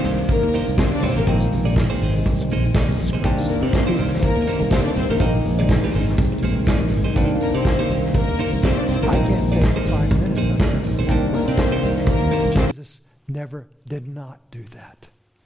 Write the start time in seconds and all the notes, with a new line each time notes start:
Already playing: C3 D#3 G3 A#3 C4 D4
0.03 C2 A#3 D#4 G4 C5, open hi-hat, tambourine
0.17 muted clean electric guitar stroke, tambourine
0.28 A#3 A#4, muted clean electric guitar stroke, kick, closed hi-hat, tambourine
0.43 D#2, muted clean electric guitar stroke
0.53 A#3 D#4 G4 C5, open hi-hat, tambourine
0.67 C2, muted clean electric guitar stroke, tambourine
0.77 C3 C4 C5, kick, snare, closed hi-hat, tambourine
0.92 D4 D5, muted clean electric guitar stroke, tambourine
1.03 C2 A#3 C4 D#4 G4 C5, open hi-hat, tambourine
1.16 A1 A#3 D#4 G4 A#4 C5
1.26 A#1 C3 F3 G#3 A#3 C4 D#4 G#4 C5, kick, closed hi-hat, tambourine
1.41 muted clean electric guitar stroke
1.52 A#1, muted clean electric guitar stroke, open hi-hat, tambourine
1.65 A#3 D#4 G#4 D5, tambourine
1.76 muted clean electric guitar stroke, kick, snare, closed hi-hat, tambourine
1.90 A#3 D#4 G#4 C5
2.01 G#1 A#3 D#4 G#4 C5, open hi-hat, tambourine
2.15 muted clean electric guitar stroke, tambourine
2.26 C2, muted clean electric guitar stroke, kick, closed hi-hat, tambourine
2.41 muted clean electric guitar stroke
2.49 A#1 A#3 D#4 G#4 C5, open hi-hat, tambourine
2.64 muted clean electric guitar stroke, tambourine
2.74 A#3 D#4 G#4 D5, kick, snare, closed hi-hat, tambourine
2.89 C2, muted clean electric guitar stroke, tambourine
2.99 A#1, muted clean electric guitar stroke, open hi-hat, tambourine
3.13 B1 A#3 D#4 G#4 C5
3.22 C2 D3 G3 A#3 C4 D4 D#4 G4 C5, kick, closed hi-hat, tambourine
3.29 D#3
3.39 muted clean electric guitar stroke
3.48 A#3 A#4, muted clean electric guitar stroke, open hi-hat, tambourine
3.62 C3 A#3 C4 D#4 G4 C5 D5
3.73 muted clean electric guitar stroke, kick, snare, closed hi-hat, tambourine
3.87 A#3 D#4 G4 C5
3.98 C2 A#3 D#4 G4 C5, open hi-hat, tambourine
4.11 muted clean electric guitar stroke, snare, tambourine
4.21 A#3 A#4, muted clean electric guitar stroke, kick, closed hi-hat, tambourine
4.36 D#2, muted clean electric guitar stroke
4.46 A#3 D#4 G4 C5, open hi-hat, tambourine
4.61 C2, muted clean electric guitar stroke
4.70 C3 A#3 C4 D#4 G4 C5 D5, kick, snare, closed hi-hat, tambourine
4.84 D4 D5, muted clean electric guitar stroke, tambourine
4.95 C2 C4 C5, muted clean electric guitar stroke, open hi-hat, tambourine
5.09 A1 A#3 D#4 G4 A#4 C5
5.19 A#1 F3 G#3 A#3 C4 D#4 G#4 C5, kick, closed hi-hat, tambourine
5.34 muted clean electric guitar stroke
5.45 A#1, muted clean electric guitar stroke, open hi-hat, tambourine
5.58 A#3 D#4 G#4 D5, tambourine
5.69 muted clean electric guitar stroke, kick, snare, closed hi-hat, tambourine
5.84 A#3 D#4 G#4 C5
5.93 G#1 A#3 D#4 G#4 C5, open hi-hat, tambourine
6.06 muted clean electric guitar stroke, snare, tambourine
6.17 C2, muted clean electric guitar stroke, kick, closed hi-hat, tambourine
6.32 muted clean electric guitar stroke
6.42 A#1 A#3 D#4 G#4 C5, open hi-hat, tambourine
6.56 C2, muted clean electric guitar stroke
6.66 A#3 D#4 G#4 D5, kick, snare, closed hi-hat, tambourine
6.81 A#1, muted clean electric guitar stroke
6.90 G#1, muted clean electric guitar stroke, open hi-hat, tambourine
7.04 B1 A#3 D#4 G#4 C5
7.14 C2 D#3 G3 A#3 C4 D4 D#4 G4 C5, kick, closed hi-hat, tambourine
7.30 muted clean electric guitar stroke
7.40 A#3 A#4, muted clean electric guitar stroke, open hi-hat, tambourine
7.53 C3 A#3 C4 D#4 G4 C5 D5, tambourine
7.65 muted clean electric guitar stroke, kick, snare, closed hi-hat, tambourine
7.79 A#3 D#4 G4 C5
7.89 C2 A#3 D#4 G4 C5, open hi-hat, tambourine
8.02 muted clean electric guitar stroke, snare, tambourine
8.13 A#3 A#4, muted clean electric guitar stroke, kick, closed hi-hat, tambourine
8.28 D#2, muted clean electric guitar stroke
8.38 A#3 D#4 G4 C5, open hi-hat, tambourine
8.51 C2, muted clean electric guitar stroke, tambourine
8.63 C3 A#3 C4 D#4 G4 C5 D5, kick, snare, closed hi-hat, tambourine
8.77 D4 D5, muted clean electric guitar stroke, tambourine
8.87 C2 C4 C5, muted clean electric guitar stroke, open hi-hat, tambourine
9.01 A1 A#3 D#4 G4 A#4 C5
9.12 A#1 F3 G#3 A#3 C4 D#4 G#4 C5, kick, closed hi-hat, tambourine
9.27 muted clean electric guitar stroke
9.37 A#1, muted clean electric guitar stroke, open hi-hat, tambourine
9.51 A#3 D#4 G#4 D5, tambourine
9.62 kick, snare, closed hi-hat, tambourine
9.76 A#3 D#4 G#4 C5
9.85 G#1 A#3 D#4 G#4 C5, open hi-hat, tambourine
9.99 muted clean electric guitar stroke, tambourine
10.10 C2, muted clean electric guitar stroke, kick, closed hi-hat, tambourine
10.26 muted clean electric guitar stroke
10.35 A#1 A#3 D#4 G#4 C5, open hi-hat, tambourine
10.51 muted clean electric guitar stroke
10.59 A#3 D#4 G#4 D5, kick, snare, closed hi-hat, tambourine
10.74 C2, muted clean electric guitar stroke, tambourine
10.84 A#1, muted clean electric guitar stroke, open hi-hat, tambourine
10.99 B1 A#3 D#4 G#4 C5
11.07 C2 D#3 G3 A#3 C4 D4 D#4, kick, closed hi-hat, tambourine
11.11 G4 C5
11.24 muted clean electric guitar stroke
11.33 A#3 A#4, muted clean electric guitar stroke, open hi-hat, tambourine
11.47 C3 A#3 C4 D#4 G4 C5 D5, tambourine
11.58 muted clean electric guitar stroke, kick, snare, closed hi-hat, tambourine
11.72 A#3 D#4 G4 C5
11.82 C2 A#3 D#4 G4 C5, open hi-hat, tambourine
11.96 muted clean electric guitar stroke, snare, tambourine
12.06 A#3 A#4, muted clean electric guitar stroke, kick, closed hi-hat, tambourine
12.21 D#2, muted clean electric guitar stroke
12.30 A#3 D#4 G4 C5, open hi-hat, tambourine
12.45 C2, muted clean electric guitar stroke
12.55 C3 C4 C5, muted clean electric guitar stroke, kick, snare, closed hi-hat, tambourine